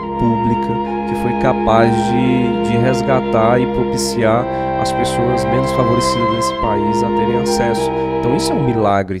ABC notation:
X:1
M:4/4
L:1/16
Q:1/4=54
K:Bbdor
V:1 name="Violin"
b3 a3 g2 f6 z2 | g4 c'4 b3 g a3 g |]
V:2 name="Violin"
B16 | c8 B8 |]
V:3 name="Viola"
F16 | =E8 F4 E4 |]
V:4 name="Cello" clef=bass
D,,16 | C,,8 D,,4 C,,4 |]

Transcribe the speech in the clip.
pública que foi capaz de, de resgatar e propiciar as pessoas menos favorecidas desse país a terem acesso. Então isso é um milagre